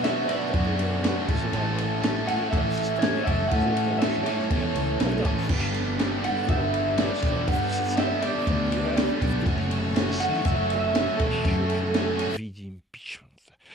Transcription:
Already playing: fingered electric bass B2, analog synth pad B4 D5 F#5 B5
0.03 overdriven electric guitar B2 F#3 B3 D4 F#4, clean electric guitar E5, snare, ride
0.28 overdriven electric guitar B2 F#3 B3 D4 F#4, clean electric guitar D5, ride
0.53 fingered electric bass F#2, overdriven electric guitar B2 F#3 B3 D4 F#4, kick, ride
0.79 ride
1.02 overdriven electric guitar B2 F#3 B3 D4 F#4, snare, ride
1.27 fingered electric bass A1, overdriven electric guitar A2 E3 A3 C#4 E4 A4, analog synth pad A4 E5 C#6, kick, ride
1.52 fingered electric bass A1, overdriven electric guitar A2 E3 A3 C#4 E4 A4, ride
1.78 ride
2.02 overdriven electric guitar A2 E3 A3 C#4 E4 A4, snare, ride
2.27 overdriven electric guitar A2 E3 A3 C#4 E4 A4, clean electric guitar F#5, ride
2.51 fingered electric bass A1, overdriven electric guitar A2 E3 A3 C#4 E4 A4, clean electric guitar E5, kick, ride
2.77 ride
2.99 overdriven electric guitar A2 E3 A3 A4, clean electric guitar C#5, snare, ride
3.03 overdriven electric guitar C#4 E4
3.24 fingered electric bass F#1, overdriven electric guitar A2 E3 A3 C#4 E4 A4, clean electric guitar E5, kick, ride
3.48 overdriven electric guitar A2 E3, fingered electric bass A2, clean electric guitar F#5, kick, ride
3.52 overdriven electric guitar A3 C#4 E4 A4
3.77 ride
3.98 overdriven electric guitar A2 E3 A3, clean electric guitar E5, ride
4.02 overdriven electric guitar C#4 E4 A4, snare
4.23 overdriven electric guitar A2 E3 A3 C#4 E4 A4, clean electric guitar C#5, ride
4.39 snare
4.50 fingered electric bass E2, overdriven electric guitar A2 E3 A3 C#4 E4 A4, kick, ride
4.75 fingered electric bass C#2, ride
5.00 fingered electric bass B1, overdriven electric guitar A2 E3 A3 C#4 E4 A4, snare, ride
5.24 fingered electric bass A1, overdriven electric guitar A2 E3 A3 C#4 E4 A4, kick, ride
5.48 fingered electric bass G1, overdriven electric guitar G2 D3 G3 B3 D4 G4, analog synth pad D5 G5 B5, kick, crash
5.74 ride
5.98 overdriven electric guitar G2 D3 G3 B3 D4 G4, snare, ride
6.22 overdriven electric guitar G2 D3 G3 B3 D4 G4, clean electric guitar F#5, ride
6.47 fingered electric bass G1, overdriven electric guitar G2 D3 G3 B3 D4 G4, clean electric guitar E5, kick, ride
6.74 ride
6.97 overdriven electric guitar G2 D3 G3 B3 D4 G4, clean electric guitar D5, snare, ride
7.21 fingered electric bass E1, overdriven electric guitar G2 D3 G3 B3 D4 G4, kick, ride
7.47 overdriven electric guitar G2 D3 G3 B3 D4 G4, fingered electric bass G2, clean electric guitar F#5, analog synth pad A5, kick, ride
7.73 ride
7.96 overdriven electric guitar G2 D3 G3 B3 D4 G4, clean electric guitar E5, snare, ride
8.21 overdriven electric guitar G2 D3 G3 B3 D4 G4, clean electric guitar D5, ride
8.46 fingered electric bass D2, overdriven electric guitar G2 D3 G3 B3 D4 G4, kick, ride
8.72 ride
8.95 overdriven electric guitar G2 D3 G3 B3 D4 G4, snare, ride
9.20 fingered electric bass B1, overdriven electric guitar G2 D3 G3 B3 D4 G4, kick, ride
9.45 fingered electric bass F#1, overdriven electric guitar F#2 C#3 F#3 A3 C#4 F#4, analog synth pad A4 E5 F#5 C#6, kick, ride
9.71 ride
9.95 overdriven electric guitar F#2 C#3 F#3 A3 C#4 F#4, snare, ride
10.20 overdriven electric guitar F#2 C#3 F#3 A3 C#4 F#4, clean electric guitar F#5, ride
10.34 snare
10.44 fingered electric bass F#1, overdriven electric guitar F#2 C#3 F#3 A3 C#4 F#4, clean electric guitar E5, kick, ride
10.70 ride
10.80 clean electric guitar E5
10.94 overdriven electric guitar F#2 C#3 F#3 A3 C#4 F#4, snare, ride
11.17 fingered electric bass E1, overdriven electric guitar F#2 C#3 F#3 A3 F#4, clean electric guitar A4, kick, ride
11.21 overdriven electric guitar C#4
11.44 overdriven electric guitar F#2 C#3 F#3 A3 C#4 F#4, fingered electric bass F#2, kick, ride
11.70 ride
11.94 overdriven electric guitar F#2 C#3 F#3 A3 C#4 F#4, snare, ride
12.19 overdriven electric guitar F#2 C#3 F#3 A3 C#4 F#4, ride
12.33 snare

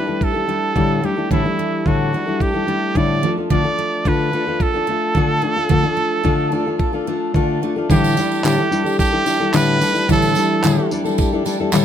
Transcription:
Already playing: steel-string acoustic guitar E3 A3 D4 G4, trumpet B4
0.07 steel-string acoustic guitar G3 D4 E4 A4
0.21 steel-string acoustic guitar G4, trumpet A4, kick
0.34 steel-string acoustic guitar G3 D4 E4 A4
0.47 steel-string acoustic guitar G3 A3 D4 E4 A4
0.75 steel-string acoustic guitar A2 D3 G3 D4 E4 A4, kick
1.02 steel-string acoustic guitar G3 A3 D4 E4 A4, trumpet G4
1.16 steel-string acoustic guitar G3 D4 E4 A4
1.30 steel-string acoustic guitar A2 D3 E3 G3 D4 E4 A4, trumpet E4, kick
1.44 steel-string acoustic guitar G3 D4 E4 A4
1.59 steel-string acoustic guitar A3
1.86 steel-string acoustic guitar A2 D3 G3 D4 E4 A4, trumpet F#4, kick
2.13 steel-string acoustic guitar G3 D4 E4 A4
2.26 steel-string acoustic guitar G3 D4 E4 A4
2.40 steel-string acoustic guitar G4, trumpet G4, kick
2.53 steel-string acoustic guitar G3 D4 E4 A4
2.67 steel-string acoustic guitar G3 A3 D4 E4 A4
2.95 steel-string acoustic guitar A2 D3 G3 D4 E4 A4, trumpet D5, kick
3.22 steel-string acoustic guitar F3 A3 D4 F4 A4
3.37 steel-string acoustic guitar D4 F4 A4
3.50 steel-string acoustic guitar D3 F3 A3 D4 F4 A4, trumpet D5, kick
3.64 steel-string acoustic guitar D4 F4 A4
3.79 steel-string acoustic guitar A3
4.05 steel-string acoustic guitar D3 A3 D4 F4 A4, trumpet B4, kick
4.32 steel-string acoustic guitar A3 D4 F4 A4
4.47 steel-string acoustic guitar D4 F4 A4
4.60 steel-string acoustic guitar F4, trumpet A4, kick
4.74 steel-string acoustic guitar D4 F4 A4
4.87 steel-string acoustic guitar A3 D4 F4 A4
5.15 steel-string acoustic guitar D3 A3 D4 F4 A4, kick
5.42 steel-string acoustic guitar A3 D4 F4
5.46 steel-string acoustic guitar A4
5.56 steel-string acoustic guitar D4 F4 A4
5.69 steel-string acoustic guitar D3 F3 A3 D4 F4 A4, kick
5.83 steel-string acoustic guitar D4 F4 A4
5.97 steel-string acoustic guitar A3
6.24 steel-string acoustic guitar D3 A3 D4 F4 A4, kick
6.52 steel-string acoustic guitar A3 D4 F4 A4
6.66 steel-string acoustic guitar D4 F4 A4
6.79 steel-string acoustic guitar F4, kick
6.93 steel-string acoustic guitar D4 F4 A4
7.07 steel-string acoustic guitar A3 D4 F4 A4
7.34 steel-string acoustic guitar D3 A3 D4 F4 A4, kick
7.62 steel-string acoustic guitar A3 D4 F4 A4
7.76 steel-string acoustic guitar D4 F4 A4
7.90 steel-string acoustic guitar A2 D3 E3 G3 D4 E4 A4, trumpet G4, kick, tambourine
8.04 tambourine
8.17 steel-string acoustic guitar G3 D4 E4 A4, tambourine
8.31 tambourine
8.44 steel-string acoustic guitar A2 D3 G3 D4 E4 G4 A4, trumpet G4, clap, tambourine
8.57 steel-string acoustic guitar G3 D4 E4 A4
8.71 steel-string acoustic guitar G3 D4 E4 A4, tambourine
8.84 steel-string acoustic guitar G3 D4 E4 A4, tambourine
8.99 trumpet G4, steel-string acoustic guitar G4, kick, tambourine
9.12 steel-string acoustic guitar G3 D4 E4 A4
9.25 steel-string acoustic guitar G3 D4 E4 A4, tambourine
9.40 steel-string acoustic guitar G3 D4 E4 A4
9.53 steel-string acoustic guitar A2 D3 G3 A3 D4 E4 A4, trumpet B4, clap, tambourine
9.80 steel-string acoustic guitar G3 D4 E4 A4, tambourine
9.93 steel-string acoustic guitar G3 D4 E4 A4, tambourine
10.08 steel-string acoustic guitar A2 D3 E3 G3 D4 E4 A4, trumpet A4, kick, tambourine
10.22 tambourine
10.35 steel-string acoustic guitar G3 D4 E4 A4, tambourine
10.63 steel-string acoustic guitar A2 D3 G3 D4 E4 G4 A4, clap, tambourine
10.78 steel-string acoustic guitar G3 D4 E4 A4
10.91 steel-string acoustic guitar G3 D4 E4 A4, tambourine
11.05 steel-string acoustic guitar G3 D4 E4 A4, tambourine
11.18 steel-string acoustic guitar G4, kick, tambourine
11.33 steel-string acoustic guitar G3 D4 E4 A4
11.45 steel-string acoustic guitar G3 D4 E4 A4, tambourine
11.60 steel-string acoustic guitar G3 D4 E4 A4
11.72 steel-string acoustic guitar A2 D3 G3 A3 D4 E4 A4, clap, tambourine

